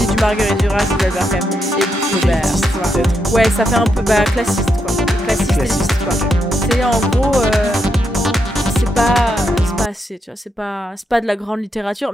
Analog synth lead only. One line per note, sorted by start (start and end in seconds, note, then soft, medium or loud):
2.23 2.29 G4 loud
2.33 2.39 G3 medium
2.43 2.50 D4 medium
2.53 2.60 G3 medium
2.64 2.70 G3 medium
2.74 2.80 D#4 medium
2.84 2.90 G3 medium
2.94 3.01 F4 medium
3.04 3.11 G3 medium
3.15 3.21 G3 medium
3.25 3.31 G3 medium
3.45 3.52 G3 medium
3.55 3.62 G3 medium
3.66 3.72 G3 medium
3.76 3.82 D#4 medium
3.86 3.92 G3 medium
3.96 4.03 G4 medium
4.06 4.13 G3 medium
4.17 4.23 G3 medium
4.27 4.33 G3 medium
4.37 4.43 F4 medium
4.47 4.54 G3 medium
4.57 5.41 F4 loud
5.49 5.56 F4 loud
5.60 5.66 G3 medium
5.70 5.76 D4 medium
5.80 5.86 G3 medium
5.90 5.97 G3 medium
6.00 6.07 D4 medium
6.11 6.17 G3 medium
6.21 6.27 D4 loud
6.31 6.37 G3 medium
6.41 6.48 G3 medium
6.51 6.58 G3 medium
6.72 6.78 G3 medium
6.82 6.88 G3 medium
6.92 6.99 G3 medium
7.02 7.09 D4 medium
7.13 7.19 G3 medium
7.23 7.29 C4 loud
7.33 7.39 G3 medium
7.43 7.50 G3 medium
7.53 7.60 G3 medium
7.64 7.70 A#3 medium
7.74 7.80 G3 medium
7.84 8.68 A#3 loud
8.76 8.82 G4 loud
8.86 8.92 G3 medium
8.96 9.03 D4 medium
9.06 9.13 G3 medium
9.17 9.23 G3 medium
9.27 9.33 D#4 medium
9.37 9.43 G3 medium
9.47 9.54 F4 loud
9.57 9.64 G3 medium
9.68 9.74 G3 medium
9.78 9.84 G3 medium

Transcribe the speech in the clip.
lis du Marguerite Duras et du Albert Camus et du Flaubert, élitiste tu vois. peut-être. Ouais, ça fait un peu bah, classiste, quoi. Et classiste, Classiste, élitiste, quoi. C'est en gros. C'est pas c'est pas assez tu vois c'est pas c'est pas de la grande littérature